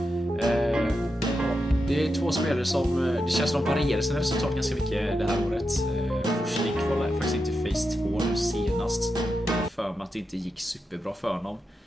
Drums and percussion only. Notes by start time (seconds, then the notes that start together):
0.41 snare, closed hi-hat
0.89 kick, open hi-hat
1.22 snare, ride
1.71 kick
1.87 kick, open hi-hat
2.35 snare, closed hi-hat
2.67 open hi-hat
2.84 kick, open hi-hat
3.34 snare, closed hi-hat
3.66 open hi-hat
3.82 kick, open hi-hat
4.31 snare, closed hi-hat
4.63 open hi-hat
4.79 kick, open hi-hat
5.28 snare, closed hi-hat
5.76 kick, open hi-hat
6.24 snare, closed hi-hat
6.56 snare, ride
7.22 snare, closed hi-hat
7.70 kick, open hi-hat
8.19 snare, closed hi-hat
8.51 open hi-hat
8.67 kick, open hi-hat
9.15 snare, closed hi-hat
9.47 snare, ride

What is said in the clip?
Eh, ja, det är två spelare som... eh, Det känns som de varierar sina resultat ganska mycket det här året. Eh, Forsling kvalade faktiskt inte Phase 2 nu senast. Har för mig att det inte gick superbra för honom.